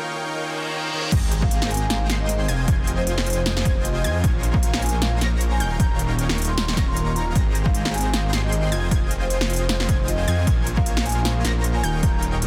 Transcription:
Already playing: D#4 F4 A#4 C5 C#5 F5 G5
0.34 reverse cymbal
0.93 D#4 A#4 C#5 F5 G5
1.12 G#1 G#3 G4 G#4 C5 G5 A#5 A#6, kick, closed hi-hat, crash, impact
1.23 G5
1.32 G4, closed hi-hat
1.42 C5 F5, kick
1.51 G4 F5, closed hi-hat
1.62 A#4, snare
1.71 G4 G#5, closed hi-hat
1.74 closed hi-hat
1.77 closed hi-hat
1.81 G5
1.90 G4 F5, snare, closed hi-hat
2.01 C5
2.10 G#1 G#3 G4 G#4 C5 G5 C6 C7, snare, closed hi-hat
2.20 A#4 D#5
2.29 G4, closed hi-hat
2.40 G5
2.48 F1 F4 C5 D#5 G5 G#5 G#6, closed hi-hat
2.59 C5
2.68 F1 F4 C5 D#5 G5 G#5 G#6, kick, closed hi-hat
2.79 G#4
2.87 F4, closed hi-hat
2.98 C5 F5
3.07 F4, closed hi-hat
3.18 C5, snare
3.26 F4 C5, closed hi-hat
3.30 closed hi-hat
3.33 closed hi-hat
3.37 G#4
3.46 F4, snare, closed hi-hat
3.57 F5, snare
3.65 F1 F4 C5 D#5 G5 G#5 G#6, kick, closed hi-hat
3.76 C5
3.85 F4 D#5, closed hi-hat
3.96 G#4
4.04 F2 F4 C5 D#5 G5 G#5 G#6, closed hi-hat
4.15 F5
4.24 A#1 A#3 F4 A#4 C5 C#5 G#5 G#6, kick, closed hi-hat
4.35 C5
4.43 F4, closed hi-hat
4.54 A#4 F5, kick
4.63 F4 F5, closed hi-hat
4.74 F5, snare
4.82 F4 G#5, closed hi-hat
4.86 closed hi-hat
4.89 closed hi-hat
4.93 C5
5.02 F4 F5, snare, closed hi-hat
5.13 A#4
5.21 A#1 A#3 F4 A#4 C5 C#5 A#5 A#6, snare, closed hi-hat
5.32 F5
5.41 F4, closed hi-hat
5.51 C5 G#5
5.60 D#1 D#4 F4 A#4 C#5 F5 G5 G6, closed hi-hat
5.71 A#4
5.80 D#1 D#4 A#4 C#5 F5 G5 A#5 G6, kick, closed hi-hat
5.90 F5 A#5
5.99 F4, closed hi-hat
6.10 C#5
6.19 F4, closed hi-hat
6.29 A#4, snare
6.38 F4, closed hi-hat
6.42 closed hi-hat
6.45 closed hi-hat
6.49 F5 C6
6.58 F4, snare, closed hi-hat
6.68 C#5, snare
6.77 D#1 D#4 G4 A#4 C#5 F5 A#5 A#6, kick, snare, closed hi-hat
6.88 F5 C6
6.97 A#4, closed hi-hat
7.07 C#5
7.16 F4 A#5, closed hi-hat
7.27 F4
7.36 G#1 G#3 G4 G#4 C5 G5 A#5 A#6, kick, closed hi-hat
7.46 G5
7.55 G4, closed hi-hat
7.66 C5 F5, kick
7.75 G4 F5, closed hi-hat
7.85 A#4, snare
7.94 G4 G#5, closed hi-hat
7.98 closed hi-hat
8.01 closed hi-hat
8.05 G5
8.13 G4 F5, snare, closed hi-hat
8.24 C5
8.33 G#1 G#3 G4 G#4 C5 G5 C6 C7, snare, closed hi-hat
8.44 A#4 D#5
8.52 G4, closed hi-hat
8.63 G5
8.72 F1 F4 C5 D#5 G5 G#5 G#6, closed hi-hat
8.83 C5
8.91 F1 F4 C5 D#5 G5 G#5 G#6, kick, closed hi-hat
9.02 G#4
9.11 F4, closed hi-hat
9.22 C5 F5
9.30 F4 C5, closed hi-hat
9.41 C5, snare
9.50 F4 C5, closed hi-hat
9.53 closed hi-hat
9.56 closed hi-hat
9.61 G#4
9.69 F4, snare, closed hi-hat
9.80 F5, snare
9.89 F1 F4 C5 D#5 G5 G#5 G#6, kick, closed hi-hat
9.99 C5
10.08 F4 D#5, closed hi-hat
10.19 G#4
10.28 F2 F4 C5 D#5 G5 G#5 G#6, closed hi-hat
10.38 F5
10.47 A#1 A#3 F4 A#4 C5 C#5 G#5 G#6, kick, closed hi-hat
10.58 C5
10.67 F4, closed hi-hat
10.77 A#4 F5, kick
10.86 F4 F5, closed hi-hat
10.97 F5, snare
11.06 F4 G#5, closed hi-hat
11.09 closed hi-hat
11.12 closed hi-hat
11.16 C5
11.25 F4 F5, snare, closed hi-hat
11.36 A#4
11.45 A#1 A#3 F4 A#4 C5 C#5 A#5 A#6, snare, closed hi-hat
11.55 F5
11.64 F4, closed hi-hat
11.75 C5 G#5
11.83 D#1 D#4 F4 A#4 C#5 F5 G5 G6, closed hi-hat
11.94 A#4
12.03 D#1 D#4 A#4 C#5 F5 G5 G6, kick, closed hi-hat
12.14 F5 A#5
12.22 F4, closed hi-hat
12.33 C#5
12.42 F4, closed hi-hat

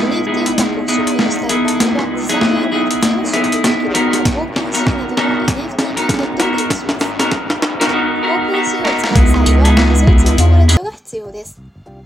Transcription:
Already playing: C#2 B3 D#4 E4 G#4
0.27 B3 D#4 E4 G#4
0.46 closed hi-hat
0.58 E2, snare, closed hi-hat
0.88 B3 D#4 E4 G#4, closed hi-hat
1.07 closed hi-hat
1.19 snare
1.49 B3 D#4 E4 G#4, closed hi-hat
1.68 closed hi-hat
1.80 C#2, snare, closed hi-hat
1.99 cross-stick
2.29 B1 B3 D#4 E4 G#4, closed hi-hat
2.41 snare
2.72 B3 D#4 E4 G#4
2.91 closed hi-hat
3.03 snare, closed hi-hat
3.22 B1
3.33 B3 D#4 E4 G#4, cross-stick, closed hi-hat
3.44 closed hi-hat
3.52 closed hi-hat
3.54 closed hi-hat
3.64 snare, closed hi-hat
3.83 E2
3.94 B3 D#4 F#4 A#4, closed hi-hat
4.13 cross-stick, closed hi-hat
4.25 G#1, kick, snare, closed hi-hat
4.56 G#1, snare
4.74 B3 D#4 F#4 A#4, closed hi-hat
4.87 kick, snare
5.17 B3 D#4 F#4 A#4, snare
5.48 B1, kick, snare, closed hi-hat
5.79 snare, closed hi-hat
5.96 B3 D#4 F#4 A#4, closed hi-hat
6.09 kick, snare, closed hi-hat
6.14 snare
6.19 snare
6.23 snare
6.39 B3 D#4 F#4 A#4, snare, closed hi-hat
6.58 closed hi-hat
6.70 G#1, kick, snare, closed hi-hat
6.89 snare
7.01 snare
7.19 F#1 B3 D#4 F#4 A#4, snare, closed hi-hat
7.32 kick, snare
7.50 snare
7.62 snare
7.80 B1 B3 D#4 F#4 A#4, snare, closed hi-hat
7.83 snare
7.89 B3 D#4, snare
7.93 F#4 A#4
8.23 B3 D#4 F#4 A#4
8.53 B3 D#4 F#4 A#4
8.84 B3 D#4 F#4 A#4, snare
9.04 snare
9.15 C#2 B3 D#4 E4 G#4, kick, closed hi-hat
9.34 cross-stick
9.46 C#2, tambourine
9.64 B3 D#4 E4 G#4, closed hi-hat
9.77 snare
10.07 B3 D#4 E4 G#4, kick
10.26 closed hi-hat
10.38 E2, closed hi-hat
10.68 B3 D#4 E4 G#4, closed hi-hat, tambourine

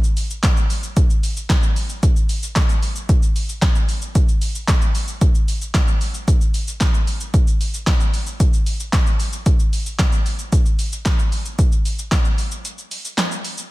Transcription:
0.04 shaker
0.17 open hi-hat, shaker
0.30 shaker
0.43 kick, snare, clap, closed hi-hat, shaker
0.57 shaker
0.70 open hi-hat, shaker
0.83 shaker
0.97 kick, closed hi-hat, shaker
1.10 shaker
1.23 open hi-hat, shaker
1.37 shaker
1.50 kick, snare, clap, closed hi-hat, shaker
1.63 shaker
1.76 open hi-hat, shaker
1.89 shaker
2.03 kick, closed hi-hat, shaker
2.16 shaker
2.29 open hi-hat, shaker
2.43 shaker
2.56 kick, snare, clap, closed hi-hat, shaker
2.69 shaker
2.83 open hi-hat, shaker
2.96 shaker
3.09 kick, closed hi-hat, shaker
3.23 shaker
3.36 open hi-hat, shaker
3.49 shaker
3.62 kick, snare, clap, closed hi-hat, shaker
3.75 shaker
3.89 open hi-hat, shaker
4.02 shaker
4.15 kick, closed hi-hat, shaker
4.29 shaker
4.42 open hi-hat, shaker
4.55 shaker
4.68 kick, snare, clap, closed hi-hat, shaker
4.82 shaker
4.95 open hi-hat, shaker
5.08 shaker
5.21 kick, closed hi-hat, shaker
5.35 shaker
5.48 open hi-hat, shaker
5.61 shaker
5.74 kick, snare, clap, closed hi-hat, shaker
5.88 shaker
6.01 open hi-hat, shaker
6.14 shaker
6.28 kick, closed hi-hat, shaker
6.41 shaker
6.54 open hi-hat, shaker
6.68 shaker
6.80 kick, snare, clap, closed hi-hat, shaker
6.94 shaker
7.07 open hi-hat, shaker
7.20 shaker
7.34 kick, closed hi-hat, shaker
7.47 shaker
7.61 open hi-hat, shaker
7.74 shaker
7.87 kick, snare, clap, closed hi-hat, shaker
8.00 shaker
8.14 open hi-hat, shaker
8.27 shaker
8.40 kick, closed hi-hat, shaker
8.53 shaker
8.66 open hi-hat, shaker
8.80 shaker
8.93 kick, snare, clap, closed hi-hat, shaker
9.07 shaker
9.20 open hi-hat, shaker
9.33 shaker
9.46 kick, closed hi-hat, shaker
9.60 shaker
9.73 open hi-hat, shaker
9.86 shaker
9.99 kick, snare, clap, closed hi-hat, shaker
10.12 shaker
10.26 open hi-hat, shaker
10.39 shaker
10.52 kick, closed hi-hat, shaker
10.66 shaker
10.79 open hi-hat, shaker
10.93 shaker
11.05 kick, snare, clap, closed hi-hat, shaker
11.19 shaker
11.32 open hi-hat, shaker
11.45 shaker
11.59 kick, closed hi-hat, shaker
11.72 shaker
11.85 open hi-hat, shaker
11.99 shaker
12.12 kick, snare, clap, closed hi-hat, shaker
12.25 shaker
12.38 open hi-hat, shaker
12.51 shaker
12.65 closed hi-hat, shaker
12.78 shaker
12.91 open hi-hat, shaker
13.05 shaker
13.18 snare, clap, closed hi-hat, shaker
13.31 shaker
13.45 open hi-hat, shaker
13.58 shaker

